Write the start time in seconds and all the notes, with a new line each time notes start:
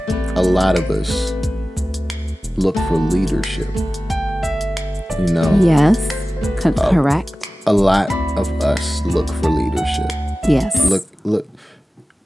Already playing: D5
0.07 A1 A3 C4 G4, kick, closed hi-hat, shaker
0.12 B4
0.28 shaker
0.44 shaker
0.60 closed hi-hat, shaker
0.70 D5
0.76 C5, finger snap, closed hi-hat, shaker
0.94 shaker
1.08 A3 C4 G4 B4, kick, shaker
1.12 B4
1.27 closed hi-hat, shaker
1.43 kick, closed hi-hat, shaker
1.77 D2, kick, shaker
1.94 closed hi-hat, shaker
2.10 finger snap, closed hi-hat, shaker
2.28 shaker
2.43 E1, shaker
2.61 closed hi-hat, shaker
2.75 G1 A3 F#4 G4 A5, kick, closed hi-hat, shaker
2.79 B4
2.95 shaker
3.11 shaker
3.28 closed hi-hat, shaker
3.44 finger snap, closed hi-hat, shaker
3.62 shaker
3.74 A3 G4 A4, kick, shaker
3.79 B4
3.94 closed hi-hat, shaker
4.10 G5, kick, closed hi-hat, shaker
4.43 E5, kick, shaker
4.61 closed hi-hat, shaker
4.77 finger snap, closed hi-hat, shaker
4.95 shaker
5.10 D1 D5, shaker
5.27 closed hi-hat, shaker
5.41 G1 A3 F#4 G4, kick, closed hi-hat, shaker
5.46 B4
5.61 shaker
5.77 shaker
5.94 closed hi-hat, shaker
6.10 C5, finger snap, closed hi-hat, shaker
6.28 shaker
6.36 C5
6.41 A3 F#4 G4 B4, kick, shaker
6.46 B4
6.61 closed hi-hat, shaker
6.77 kick, closed hi-hat, shaker
7.10 kick, shaker
7.28 closed hi-hat, shaker
7.43 finger snap, closed hi-hat, shaker
7.61 shaker
7.76 D1, shaker
7.94 closed hi-hat, shaker
8.08 D2 C4 E4 F#4 B5, kick, closed hi-hat, shaker
8.12 D5
8.28 shaker
8.44 shaker
8.61 closed hi-hat, shaker
8.77 finger snap, closed hi-hat, shaker
8.95 shaker
9.08 C4 E4 F#4, kick, shaker
9.13 D5
9.28 closed hi-hat, shaker
9.43 A5, kick, closed hi-hat, shaker
9.76 F#5, kick, shaker
9.94 closed hi-hat, shaker
10.10 finger snap, closed hi-hat, shaker
10.28 shaker
10.43 A1 E5, shaker
10.60 closed hi-hat, shaker
10.74 D2 C4 E4 F#4, kick, closed hi-hat, shaker
10.79 D5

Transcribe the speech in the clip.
a lot of us look for leadership. You know, Yes, co- correct. a lot of us look for leadership. Yes. Look, look,